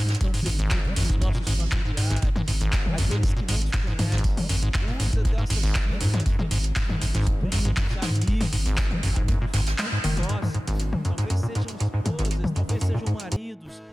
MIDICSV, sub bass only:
0, 0, Header, 1, 2, 480
1, 0, Start_track
1, 0, Tempo, 504202
1, 198, Time_signature, 4, 2, 24, 8
1, 12722, End_track
2, 0, Start_track
2, 0, Title_t, "Sub bass"
2, 0, Program_c, 0, 38
2, 0, Note_on_c, 0, 44, 102
2, 151, Note_off_c, 0, 44, 0
2, 439, Note_on_c, 0, 32, 101
2, 631, Note_off_c, 0, 32, 0
2, 918, Note_on_c, 0, 32, 94
2, 1017, Note_off_c, 0, 32, 0
2, 1043, Note_on_c, 0, 44, 82
2, 1232, Note_off_c, 0, 44, 0
2, 1399, Note_on_c, 0, 32, 89
2, 1591, Note_off_c, 0, 32, 0
2, 1880, Note_on_c, 0, 44, 91
2, 2072, Note_off_c, 0, 44, 0
2, 2359, Note_on_c, 0, 32, 100
2, 2551, Note_off_c, 0, 32, 0
2, 2839, Note_on_c, 0, 32, 94
2, 2938, Note_off_c, 0, 32, 0
2, 2965, Note_on_c, 0, 44, 85
2, 3153, Note_off_c, 0, 44, 0
2, 3319, Note_on_c, 0, 32, 86
2, 3511, Note_off_c, 0, 32, 0
2, 3798, Note_on_c, 0, 44, 100
2, 3991, Note_off_c, 0, 44, 0
2, 4279, Note_on_c, 0, 32, 103
2, 4471, Note_off_c, 0, 32, 0
2, 4759, Note_on_c, 0, 32, 95
2, 4858, Note_off_c, 0, 32, 0
2, 4883, Note_on_c, 0, 44, 84
2, 5072, Note_off_c, 0, 44, 0
2, 5240, Note_on_c, 0, 32, 86
2, 5432, Note_off_c, 0, 32, 0
2, 5719, Note_on_c, 0, 44, 101
2, 5911, Note_off_c, 0, 44, 0
2, 6197, Note_on_c, 0, 32, 103
2, 6390, Note_off_c, 0, 32, 0
2, 6678, Note_on_c, 0, 32, 98
2, 6778, Note_off_c, 0, 32, 0
2, 6803, Note_on_c, 0, 44, 85
2, 6992, Note_off_c, 0, 44, 0
2, 7159, Note_on_c, 0, 32, 84
2, 7351, Note_off_c, 0, 32, 0
2, 7638, Note_on_c, 0, 44, 104
2, 7831, Note_off_c, 0, 44, 0
2, 8118, Note_on_c, 0, 32, 101
2, 8311, Note_off_c, 0, 32, 0
2, 8598, Note_on_c, 0, 32, 97
2, 8697, Note_off_c, 0, 32, 0
2, 8723, Note_on_c, 0, 44, 87
2, 8912, Note_off_c, 0, 44, 0
2, 9078, Note_on_c, 0, 32, 89
2, 9271, Note_off_c, 0, 32, 0
2, 9559, Note_on_c, 0, 30, 84
2, 9751, Note_off_c, 0, 30, 0
2, 12722, End_track
0, 0, End_of_file